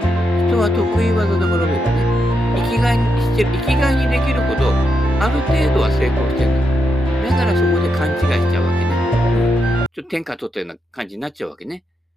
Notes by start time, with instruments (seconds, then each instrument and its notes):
0.01 overdriven electric guitar F2 C3 F3 A3 C4 F4, picked electric bass F2, twelve-string acoustic guitar F3 A3 C4 F4 A4, string section A3 C4 F4 A4, upright piano F4 A4 C5
0.16 upright piano F4 A4 C5
0.48 twelve-string acoustic guitar A3 C4 F4 A4
0.73 upright piano F4 A4 C5, harmonica G#4
0.92 picked electric bass F2, twelve-string acoustic guitar F3 A3 C4 F4 A4
0.96 harmonica C5
1.17 twelve-string acoustic guitar C4 F4 A4
1.39 harmonica F5
1.62 overdriven electric guitar F2 C3 F3 A3 C4 F4, twelve-string acoustic guitar C4 F4 A4
1.66 harmonica G#5
1.84 picked electric bass A#1, overdriven electric guitar A#2 D3 A#3 D4 F4, twelve-string acoustic guitar A#2 D3 F3 A#3 D4 A#4, string section A#3 D4 F4 A#4, upright piano F4 A#4 D5
1.96 upright piano F4 A#4 C5
2.10 harmonica C6
2.29 twelve-string acoustic guitar F3 A#3 D4 A#4, harmonica A#5
2.53 twelve-string acoustic guitar F3 A#3 D4 A#4, upright piano F4 A#4 D5, harmonica A#5
2.76 picked electric bass A#1, twelve-string acoustic guitar A#2 D3 F3 A#3 D4 A#4
3.01 twelve-string acoustic guitar F3 A#3 D4 A#4
3.44 overdriven electric guitar A#2 D3 A#3 D4 F4, twelve-string acoustic guitar F3 A#3 D4 A#4
3.66 picked electric bass C2, twelve-string acoustic guitar C3 G3 D4 E4 G4, overdriven electric guitar C3 E3 G3 C4, string section D4 E4 G4 C5, upright piano E4 C5 D5, harmonica A5
3.70 overdriven electric guitar E4
3.79 upright piano E4 C5 D5
3.91 harmonica G5
4.12 twelve-string acoustic guitar G3 D4 E4 G4, harmonica D5
4.36 upright piano E4 C5 E5
4.40 harmonica G5
4.57 picked electric bass C2, twelve-string acoustic guitar C3 G3 D4 E4 G4, harmonica D5
4.80 twelve-string acoustic guitar D4 E4 G4
4.84 harmonica C5
5.05 harmonica A4
5.24 overdriven electric guitar G3 C4 E4, twelve-string acoustic guitar D4 E4 G4, harmonica G4
5.28 overdriven electric guitar C3 E3
5.46 picked electric bass C2, twelve-string acoustic guitar C3 G3 D4 E4 G4, overdriven electric guitar C3 E3 G3, upright piano E4 C5 D5
5.51 overdriven electric guitar C4 E4
5.60 upright piano E4 C5 D5
5.92 twelve-string acoustic guitar G3 D4 E4 G4
6.16 twelve-string acoustic guitar D4 E4 G4, upright piano E4 C5 D5
6.38 picked electric bass C2, twelve-string acoustic guitar C3 G3 D4 E4 G4
6.62 twelve-string acoustic guitar D4 E4 G4
7.05 overdriven electric guitar E3 G3 C4 E4, twelve-string acoustic guitar D4 E4 G4
7.10 overdriven electric guitar C3
7.28 overdriven electric guitar F2 C3 F3 A3 C4, picked electric bass F2, twelve-string acoustic guitar F3 C4 F4 A4, string section C4 F4 A4 C5, upright piano F4, harmonica A5
7.32 overdriven electric guitar F4, upright piano A4 C5
7.42 upright piano F4 A4 C5
7.54 harmonica G5
7.75 twelve-string acoustic guitar F3 C4 F4 A4, harmonica D5
7.97 twelve-string acoustic guitar C4 F4 A4, upright piano F4 A4 C5, harmonica G5
8.21 picked electric bass F2, twelve-string acoustic guitar F3 C4 F4 A4, harmonica D5
8.45 twelve-string acoustic guitar C4 F4 A4, harmonica C5
8.68 harmonica A4
8.89 overdriven electric guitar F2 C3 F3 A3 C4 F4, twelve-string acoustic guitar C4 F4 A4, harmonica A#4
9.11 picked electric bass A#1, overdriven electric guitar A#2 D3 A#3 D4 F4, twelve-string acoustic guitar A#2 D3 F3 A#3 F4 A#4, string section D4 F4 A#4 D5, upright piano F4 A#4 D5
9.24 upright piano F4 A#4 D5
9.56 twelve-string acoustic guitar F3 A#3 F4 A#4
9.61 harmonica G5
9.75 harmonica F5
9.80 upright piano F4 A#4 D5